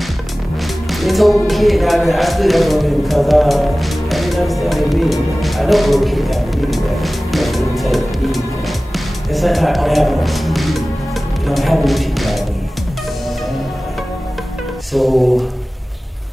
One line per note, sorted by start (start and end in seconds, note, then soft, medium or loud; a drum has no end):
0.09 0.47 D#1 loud
0.09 12.93 D#3 medium
0.09 12.93 F#3 medium
0.09 6.49 A#3 medium
0.09 3.30 F4 medium
0.09 kick loud
0.19 cross-stick medium
0.29 closed hi-hat medium
0.49 0.68 D#2 loud
0.59 snare soft
0.69 1.08 D#2 loud
0.69 closed hi-hat medium
0.89 snare loud
1.00 closed hi-hat soft
1.09 1.28 D#2 loud
1.09 cross-stick medium
1.09 closed hi-hat medium
1.30 1.48 F#1 loud
1.50 1.88 D#1 loud
1.50 cross-stick medium
1.50 closed hi-hat medium
1.70 kick loud
1.80 cross-stick medium
1.90 closed hi-hat medium
2.20 snare soft
2.30 kick medium
2.30 closed hi-hat medium
2.50 2.69 D#1 medium
2.50 snare loud
2.61 closed hi-hat soft
2.70 2.79 D#1 loud
2.70 closed hi-hat medium
2.81 3.09 D#1 loud
2.81 kick medium
3.11 3.29 A#1 medium
3.11 kick loud
3.11 closed hi-hat medium
3.31 3.69 D#1 loud
3.31 6.52 A#4 medium
3.31 kick loud
3.41 cross-stick medium
3.51 closed hi-hat medium
3.71 3.90 D#2 medium
3.81 snare soft
3.91 4.30 D#2 loud
3.91 closed hi-hat medium
4.11 snare loud
4.22 closed hi-hat soft
4.31 4.50 D#2 loud
4.31 cross-stick medium
4.31 closed hi-hat medium
4.52 4.70 F#1 loud
4.72 5.10 D#1 loud
4.72 cross-stick medium
4.72 closed hi-hat medium
4.92 kick loud
5.02 cross-stick soft
5.12 5.71 C#2 loud
5.12 closed hi-hat medium
5.42 snare soft
5.52 kick medium
5.52 closed hi-hat medium
5.72 6.11 D#1 loud
5.72 snare loud
5.83 closed hi-hat soft
5.93 closed hi-hat medium
6.03 kick medium
6.13 6.41 D#1 loud
6.33 kick loud
6.33 closed hi-hat medium
6.43 6.51 D#1 loud
6.53 6.92 D#1 loud
6.53 12.93 G#3 medium
6.53 9.74 F4 medium
6.53 kick loud
6.63 cross-stick medium
6.73 closed hi-hat medium
6.93 7.12 D#2 medium
7.04 snare soft
7.13 7.52 D#2 loud
7.13 closed hi-hat medium
7.33 snare loud
7.44 closed hi-hat soft
7.54 7.72 D#2 loud
7.54 cross-stick medium
7.54 closed hi-hat medium
7.74 7.92 F#1 loud
7.94 8.33 D#1 medium
7.94 cross-stick medium
7.94 closed hi-hat medium
8.14 kick loud
8.24 cross-stick soft
8.34 closed hi-hat medium
8.65 snare soft
8.74 kick medium
8.74 closed hi-hat medium
8.94 9.13 D#1 loud
8.94 snare loud
9.05 closed hi-hat soft
9.15 9.23 D#1 loud
9.15 closed hi-hat medium
9.25 9.53 D#1 loud
9.25 kick medium
9.55 9.74 A#1 medium
9.55 kick loud
9.55 closed hi-hat medium
9.75 10.14 D#1 loud
9.75 12.96 C#4 medium
9.75 kick loud
9.85 cross-stick soft
9.95 closed hi-hat medium
10.15 10.34 D#2 medium
10.26 snare soft
10.35 10.74 D#2 medium
10.35 closed hi-hat medium
10.56 snare loud
10.66 closed hi-hat soft
10.76 10.94 D#2 loud
10.76 cross-stick medium
10.76 closed hi-hat medium
10.96 11.14 F#1 loud
11.16 11.55 D#1 medium
11.16 cross-stick medium
11.16 closed hi-hat medium
11.36 kick loud
11.47 cross-stick medium
11.56 11.85 D#1 loud
11.56 closed hi-hat medium
11.67 cross-stick medium
11.87 12.25 A#1 loud
11.87 snare soft
11.97 kick medium
11.97 closed hi-hat medium
12.17 snare loud
12.27 12.66 D#1 loud
12.27 closed hi-hat soft
12.37 closed hi-hat medium
12.47 kick medium
12.77 kick loud
12.77 closed hi-hat medium
12.77 high tom medium
12.88 mid tom medium
12.97 14.57 D#3 medium
12.97 14.81 F#3 medium
12.97 14.57 A#3 medium
12.97 14.81 D#4 medium
12.97 14.57 F#4 medium
12.97 13.32 D#5 loud
12.97 crash medium
13.08 cross-stick soft
13.29 14.81 A#5 medium
13.35 14.81 F#4 medium
13.35 13.90 D#5 medium
13.98 14.51 C#5 medium
13.98 cross-stick medium
14.38 cross-stick medium
14.58 14.81 C#3 medium
14.58 14.81 G#3 medium
14.58 14.81 C#4 medium
14.58 14.81 F#4 medium
14.58 14.81 B4 medium
14.69 cross-stick soft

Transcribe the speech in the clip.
They told me kidnapping, I stood up for them because uh, I didn't understand what it mean. You know? I know what kidnapping mean, but you know, for them to tell it to me, you know, that's something I only have it on TV. You don't have any people like me. You know what I'm saying? Like, so